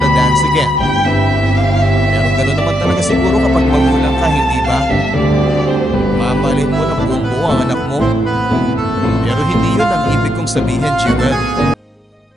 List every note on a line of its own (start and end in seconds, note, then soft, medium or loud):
0.00 0.71 D2 loud
0.00 0.71 D2 medium
0.00 0.71 D3 medium
0.00 0.70 G3 medium
0.00 0.71 B3 medium
0.00 0.71 D4 medium
0.00 0.71 G4 medium
0.00 0.72 G4 medium
0.00 0.80 B5 loud
0.79 1.01 G1 medium
0.79 1.01 G1 soft
0.79 1.01 G2 medium
0.79 1.01 E3 soft
0.79 1.01 G3 soft
0.79 1.01 C4 soft
0.79 1.01 E4 soft
0.79 1.01 G4 soft
0.79 1.02 G4 medium
0.79 1.06 G5 loud
1.04 2.75 G1 loud
1.04 2.76 G1 medium
1.04 2.76 G2 medium
1.04 2.75 E3 medium
1.04 2.75 G3 medium
1.04 2.76 C4 medium
1.04 2.76 E4 medium
1.04 2.76 G4 medium
1.04 2.77 G4 medium
1.04 1.58 E5 medium
1.57 1.83 F5 medium
1.82 2.59 E5 medium
2.58 3.11 D5 medium
2.83 3.06 F2 medium
2.83 3.06 F3 soft
2.83 3.06 A3 soft
2.83 3.06 C4 soft
2.83 3.06 F4 soft
2.83 3.06 A4 medium
2.83 3.06 A4 soft
3.08 4.80 C2 loud
3.08 4.81 C2 medium
3.08 4.81 C3 medium
3.08 4.80 F3 medium
3.08 4.81 A3 medium
3.08 4.81 C4 medium
3.08 4.81 F4 medium
3.08 4.81 A4 loud
3.08 3.61 E5 medium
3.12 4.82 A4 medium
3.70 3.89 G5 medium
3.87 4.66 A5 medium
4.64 4.91 F5 medium
4.89 5.11 G1 medium
4.89 5.11 G2 medium
4.89 5.11 D3 soft
4.89 5.11 G3 soft
4.89 5.11 C4 soft
4.89 5.11 D4 soft
4.89 5.11 G4 medium
4.89 5.16 E5 medium
5.14 5.89 D2 loud
5.14 5.89 D2 medium
5.14 5.89 D3 medium
5.14 5.89 G3 medium
5.14 5.89 C4 medium
5.14 5.89 D4 medium
5.14 5.89 G4 medium
5.14 5.90 G4 medium
5.14 5.69 D5 medium
5.67 5.95 C5 medium
5.91 6.91 G1 medium
5.91 6.92 G1 medium
5.91 6.92 G2 medium
5.91 6.91 D3 medium
5.91 6.91 G3 medium
5.91 6.91 B3 medium
5.91 6.92 B3 medium
5.91 6.91 D4 medium
5.91 6.92 G4 medium
5.91 6.71 B4 medium
6.72 6.96 E4 medium
6.72 6.98 E5 medium
6.96 7.18 A1 medium
6.96 7.18 A2 medium
6.96 7.18 C3 medium
6.96 7.19 E3 medium
6.96 7.18 A3 medium
6.96 7.18 C4 medium
6.96 7.04 D4 medium
6.96 7.18 E4 medium
6.96 7.19 E4 medium
6.96 7.03 D5 medium
7.11 7.16 C4 medium
7.11 7.16 C5 medium
7.23 7.47 B3 medium
7.23 7.47 B4 medium
7.47 7.69 E1 medium
7.47 7.70 E1 medium
7.47 7.70 E2 medium
7.47 7.70 C3 medium
7.47 7.70 E3 medium
7.47 7.69 A3 medium
7.47 7.70 A3 medium
7.47 7.72 A3 medium
7.47 7.70 C4 medium
7.47 7.70 E4 medium
7.47 7.72 A4 medium
7.74 7.86 B3 medium
7.74 7.85 B4 medium
7.98 8.21 A1 medium
7.98 8.21 A2 medium
7.98 8.20 C3 medium
7.98 8.20 E3 medium
7.98 8.21 A3 medium
7.98 8.21 C4 medium
7.98 8.12 C4 medium
7.98 8.21 E4 medium
7.98 8.12 C5 medium
8.26 8.73 B3 medium
8.26 8.73 B4 medium
8.50 8.72 E1 medium
8.50 8.72 E2 medium
8.50 8.72 C3 medium
8.50 8.72 E3 medium
8.50 8.72 A3 medium
8.50 8.72 C4 medium
8.50 8.72 E4 medium
8.50 8.73 E4 medium
8.76 9.00 G1 soft
8.76 9.25 A3 medium
8.76 9.25 A4 medium
8.83 8.89 F#1 soft
8.90 8.96 G1 medium
8.96 9.02 G#1 medium
9.01 9.23 A1 medium
9.01 9.24 A1 medium
9.01 9.24 A2 medium
9.01 9.24 C3 medium
9.01 9.24 F3 medium
9.01 9.24 A3 medium
9.01 9.24 C4 medium
9.01 9.24 F4 medium
9.28 9.76 C4 medium
9.28 9.76 C5 medium
9.52 9.74 A1 medium
9.52 9.75 A1 medium
9.52 9.75 A2 medium
9.52 9.75 C3 medium
9.52 9.75 F3 medium
9.52 9.74 A3 medium
9.52 9.75 A3 medium
9.52 9.74 C4 medium
9.52 9.75 F4 medium
9.79 10.27 F4 medium
9.79 10.27 F5 medium
10.04 10.26 A1 medium
10.04 10.27 A2 medium
10.04 10.26 C3 medium
10.04 10.27 F3 medium
10.04 10.26 A3 medium
10.04 10.27 A3 medium
10.04 10.26 C4 medium
10.04 10.26 F4 medium
10.04 10.27 F4 medium
10.55 10.77 A1 medium
10.55 10.77 A2 medium
10.55 10.77 C3 medium
10.55 10.77 F3 medium
10.55 10.77 A3 medium
10.55 10.77 C4 medium
10.55 10.77 F4 medium
10.55 10.78 F4 medium
10.82 11.06 F4 medium
10.82 11.05 F5 medium
11.05 11.28 B1 medium
11.05 11.29 B1 medium
11.05 11.29 B2 medium
11.05 11.29 D#3 medium
11.05 11.28 A3 medium
11.05 11.29 A3 medium
11.05 11.28 B3 medium
11.05 11.29 B3 medium
11.05 11.28 D#4 medium
11.05 11.13 F#4 medium
11.05 11.29 F#4 medium
11.05 11.11 F#5 loud
11.19 11.26 A4 medium
11.19 11.25 A5 medium
11.31 11.74 G#4 medium
11.31 11.74 G#5 loud
11.57 11.74 F#1 medium
11.57 11.74 F#2 medium
11.57 11.74 D#3 medium
11.57 11.74 A3 medium
11.57 11.74 B3 medium
11.57 11.74 D#4 medium
11.57 11.74 F#4 medium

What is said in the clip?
the dance again. Pero gano'n naman talaga siguro kapag magulang ka, hindi ba? Mamalin mo ng buong buo ang anak mo. Pero hindi yon ang ibig kong sabihin, Jewel.